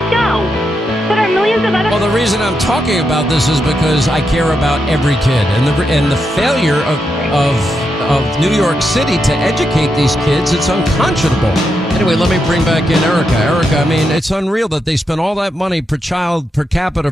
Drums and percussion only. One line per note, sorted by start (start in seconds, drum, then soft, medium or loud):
10.86 kick loud
10.86 closed hi-hat medium
11.21 closed hi-hat medium
11.56 snare loud
11.56 closed hi-hat medium
11.90 kick medium
11.90 closed hi-hat medium
12.25 kick medium
12.25 closed hi-hat medium
12.43 snare soft
12.60 kick medium
12.60 closed hi-hat medium
12.94 snare loud
12.94 closed hi-hat medium
13.28 kick medium
13.28 closed hi-hat medium
13.63 kick loud
13.63 closed hi-hat medium
13.98 closed hi-hat medium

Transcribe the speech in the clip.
No. But are millions of other Well, the reason I'm talking about this is because I care about every kid, and the and the failure of of of New York City to educate these kids, it's unconscionable. Anyway, let me bring back in Erika. Erika, I mean, it's unreal that they spend all that money per child per capita